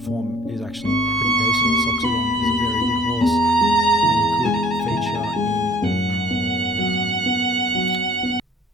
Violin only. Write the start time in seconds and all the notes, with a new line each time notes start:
0.84 C#6
2.04 B5
3.21 A#5
4.45 G#5
4.54 A#5
4.63 G#5
4.70 A#5
4.79 G#5
4.88 A#5
4.97 G#5
5.06 A#5
5.15 G#5
5.23 A#5
5.33 G#5
5.84 F#5